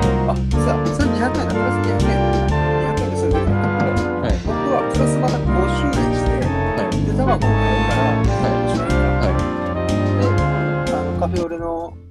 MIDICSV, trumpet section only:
0, 0, Header, 1, 2, 480
1, 0, Start_track
1, 0, Key_signature, -2, "major"
1, 0, Tempo, 493016
1, 501, Time_signature, 4, 2, 24, 8
1, 11132, End_track
2, 0, Start_track
2, 0, Title_t, "Trumpet section"
2, 0, Program_c, 0, 61
2, 0, Note_on_c, 0, 66, 106
2, 0, Note_on_c, 0, 72, 103
2, 0, Note_on_c, 0, 75, 100
2, 0, Note_on_c, 0, 82, 112
2, 314, Note_off_c, 0, 66, 0
2, 314, Note_off_c, 0, 72, 0
2, 314, Note_off_c, 0, 82, 0
2, 316, Note_off_c, 0, 75, 0
2, 510, Note_on_c, 0, 65, 89
2, 512, Note_on_c, 0, 69, 82
2, 512, Note_on_c, 0, 74, 98
2, 513, Note_on_c, 0, 58, 83
2, 912, Note_off_c, 0, 65, 0
2, 913, Note_off_c, 0, 69, 0
2, 913, Note_off_c, 0, 74, 0
2, 914, Note_off_c, 0, 58, 0
2, 946, Note_on_c, 0, 74, 71
2, 985, Note_off_c, 0, 74, 0
2, 998, Note_on_c, 0, 75, 97
2, 999, Note_on_c, 0, 65, 78
2, 1000, Note_on_c, 0, 69, 81
2, 1001, Note_on_c, 0, 58, 84
2, 1469, Note_off_c, 0, 75, 0
2, 1470, Note_off_c, 0, 65, 0
2, 1470, Note_off_c, 0, 69, 0
2, 1471, Note_off_c, 0, 58, 0
2, 1482, Note_on_c, 0, 70, 83
2, 1483, Note_on_c, 0, 69, 88
2, 1484, Note_on_c, 0, 62, 84
2, 1485, Note_on_c, 0, 77, 97
2, 1918, Note_off_c, 0, 70, 0
2, 1919, Note_off_c, 0, 62, 0
2, 1919, Note_off_c, 0, 69, 0
2, 1920, Note_off_c, 0, 77, 0
2, 1959, Note_on_c, 0, 74, 98
2, 1962, Note_on_c, 0, 79, 110
2, 1963, Note_on_c, 0, 65, 91
2, 1963, Note_on_c, 0, 70, 91
2, 2396, Note_off_c, 0, 74, 0
2, 2398, Note_off_c, 0, 79, 0
2, 2399, Note_off_c, 0, 65, 0
2, 2399, Note_off_c, 0, 70, 0
2, 2435, Note_on_c, 0, 65, 96
2, 2435, Note_on_c, 0, 81, 110
2, 2437, Note_on_c, 0, 72, 100
2, 2442, Note_on_c, 0, 74, 100
2, 2907, Note_off_c, 0, 65, 0
2, 2907, Note_off_c, 0, 81, 0
2, 2908, Note_off_c, 0, 72, 0
2, 2911, Note_off_c, 0, 74, 0
2, 3243, Note_on_c, 0, 69, 88
2, 3243, Note_on_c, 0, 72, 92
2, 3243, Note_on_c, 0, 79, 108
2, 3244, Note_on_c, 0, 64, 93
2, 3337, Note_off_c, 0, 72, 0
2, 3337, Note_off_c, 0, 79, 0
2, 3338, Note_off_c, 0, 64, 0
2, 3338, Note_off_c, 0, 69, 0
2, 3354, Note_on_c, 0, 76, 74
2, 3389, Note_off_c, 0, 76, 0
2, 3392, Note_on_c, 0, 62, 97
2, 3394, Note_on_c, 0, 68, 86
2, 3395, Note_on_c, 0, 71, 93
2, 3396, Note_on_c, 0, 77, 107
2, 4192, Note_off_c, 0, 62, 0
2, 4193, Note_off_c, 0, 68, 0
2, 4193, Note_off_c, 0, 71, 0
2, 4194, Note_off_c, 0, 77, 0
2, 4356, Note_on_c, 0, 58, 86
2, 4359, Note_on_c, 0, 67, 82
2, 4360, Note_on_c, 0, 74, 96
2, 4363, Note_on_c, 0, 63, 82
2, 4794, Note_off_c, 0, 58, 0
2, 4796, Note_off_c, 0, 67, 0
2, 4797, Note_off_c, 0, 74, 0
2, 4798, Note_off_c, 0, 63, 0
2, 4833, Note_on_c, 0, 67, 79
2, 4835, Note_on_c, 0, 74, 79
2, 4838, Note_on_c, 0, 58, 78
2, 4838, Note_on_c, 0, 75, 92
2, 5273, Note_off_c, 0, 67, 0
2, 5274, Note_off_c, 0, 74, 0
2, 5275, Note_off_c, 0, 58, 0
2, 5276, Note_off_c, 0, 75, 0
2, 5312, Note_on_c, 0, 63, 88
2, 5313, Note_on_c, 0, 70, 81
2, 5314, Note_on_c, 0, 74, 83
2, 5316, Note_on_c, 0, 77, 100
2, 5752, Note_off_c, 0, 63, 0
2, 5753, Note_off_c, 0, 70, 0
2, 5753, Note_off_c, 0, 74, 0
2, 5754, Note_off_c, 0, 77, 0
2, 5793, Note_on_c, 0, 74, 95
2, 5795, Note_on_c, 0, 70, 93
2, 5796, Note_on_c, 0, 79, 113
2, 5797, Note_on_c, 0, 63, 97
2, 6223, Note_off_c, 0, 74, 0
2, 6224, Note_off_c, 0, 70, 0
2, 6224, Note_off_c, 0, 79, 0
2, 6225, Note_off_c, 0, 63, 0
2, 6229, Note_on_c, 0, 80, 76
2, 6259, Note_off_c, 0, 80, 0
2, 6268, Note_on_c, 0, 81, 113
2, 6270, Note_on_c, 0, 73, 100
2, 6271, Note_on_c, 0, 63, 98
2, 6271, Note_on_c, 0, 80, 100
2, 6743, Note_off_c, 0, 81, 0
2, 6744, Note_off_c, 0, 73, 0
2, 6745, Note_off_c, 0, 63, 0
2, 6745, Note_off_c, 0, 80, 0
2, 7074, Note_on_c, 0, 71, 84
2, 7075, Note_on_c, 0, 68, 88
2, 7075, Note_on_c, 0, 78, 96
2, 7077, Note_on_c, 0, 63, 88
2, 7141, Note_off_c, 0, 71, 0
2, 7142, Note_off_c, 0, 68, 0
2, 7142, Note_off_c, 0, 78, 0
2, 7144, Note_off_c, 0, 63, 0
2, 7226, Note_on_c, 0, 81, 120
2, 7227, Note_on_c, 0, 73, 101
2, 7227, Note_on_c, 0, 80, 100
2, 7229, Note_on_c, 0, 63, 99
2, 7991, Note_off_c, 0, 73, 0
2, 7991, Note_off_c, 0, 80, 0
2, 7991, Note_off_c, 0, 81, 0
2, 7992, Note_off_c, 0, 63, 0
2, 8048, Note_on_c, 0, 65, 93
2, 8048, Note_on_c, 0, 72, 95
2, 8048, Note_on_c, 0, 74, 94
2, 8052, Note_on_c, 0, 79, 118
2, 8517, Note_off_c, 0, 65, 0
2, 8517, Note_off_c, 0, 72, 0
2, 8517, Note_off_c, 0, 74, 0
2, 8519, Note_off_c, 0, 79, 0
2, 8527, Note_on_c, 0, 62, 98
2, 8529, Note_on_c, 0, 72, 91
2, 8530, Note_on_c, 0, 67, 94
2, 8530, Note_on_c, 0, 77, 105
2, 8964, Note_off_c, 0, 62, 0
2, 8965, Note_off_c, 0, 72, 0
2, 8965, Note_off_c, 0, 77, 0
2, 8966, Note_off_c, 0, 67, 0
2, 9010, Note_on_c, 0, 60, 84
2, 9010, Note_on_c, 0, 65, 88
2, 9012, Note_on_c, 0, 74, 98
2, 9014, Note_on_c, 0, 67, 88
2, 9446, Note_off_c, 0, 60, 0
2, 9446, Note_off_c, 0, 65, 0
2, 9447, Note_off_c, 0, 74, 0
2, 9448, Note_off_c, 0, 67, 0
2, 9490, Note_on_c, 0, 67, 88
2, 9492, Note_on_c, 0, 65, 88
2, 9493, Note_on_c, 0, 75, 104
2, 9496, Note_on_c, 0, 60, 88
2, 9959, Note_off_c, 0, 67, 0
2, 9960, Note_off_c, 0, 65, 0
2, 9960, Note_off_c, 0, 75, 0
2, 9961, Note_off_c, 0, 60, 0
2, 9965, Note_on_c, 0, 62, 83
2, 9965, Note_on_c, 0, 77, 95
2, 9966, Note_on_c, 0, 72, 90
2, 9968, Note_on_c, 0, 68, 84
2, 10917, Note_off_c, 0, 62, 0
2, 10917, Note_off_c, 0, 77, 0
2, 10918, Note_off_c, 0, 68, 0
2, 10918, Note_off_c, 0, 72, 0
2, 11132, End_track
0, 0, End_of_file